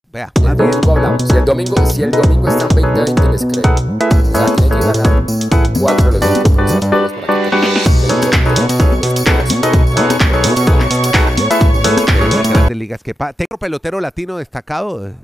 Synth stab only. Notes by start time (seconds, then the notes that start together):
0.59 B2 D#4 G#4 A4 B4 C#5
0.96 B2 D#4 G#4 A4 B4 C#5
1.30 B2 D#4 G#4 A4 B4 C#5
1.76 B2 D#4 G#4 A4 B4 F#5
2.13 B2 D#4 G#4 A4 B4 D#5
2.47 B2 D#4 G#4 A4 B4 C#5
2.83 B2 D#4 G#4 A4 B4 C#5
3.17 B2 D#4 G#4 A4 B4 C#5
3.64 D#4 G#4 A4 B4 F#5
4.01 A3 E4 G#4 A4 B4 E5
4.34 A3 E4 G#4 A4 B4 C#5
4.71 A3 E4 G#4 A4 B4 C#5
5.05 A3 E4 G#4 A4 B4 C#5
5.51 E4 G#4 A4 B4 F#5
5.88 G3 D4 F#4 G4 B4 E5
6.22 G3 D4 F#4 G4 B4 D5
6.58 G3 D4 F#4 G4 B4 D5
6.92 G3 D4 F#4 G4 B4 D5
7.29 G3 D4 F#4 G4 B4 D5
7.52 G3 D4 F#4 G4 B4 F#5
8.09 B2 D#4 G#4 A4 B4 C#5
8.46 B2 D#4 G#4 A4 B4 C#5
8.80 B2 D#4 G#4 A4 B4 C#5
9.26 B2 D#4 G#4 A4 B4 F#5
9.63 B2 D#4 G#4 A4 B4 D#5
9.97 B2 D#4 G#4 A4 B4 C#5
10.33 B2 D#4 G#4 A4 B4 C#5
10.67 B2 D#4 G#4 A4 B4 C#5
11.14 D#4 G#4 A4 B4 F#5
11.51 A3 E4 G#4 A4 B4 E5
11.84 A3 E4 G#4 A4 B4 C#5
12.21 A3 E4 G#4 A4 B4 C#5
12.55 A3 E4 G#4 A4 B4 C#5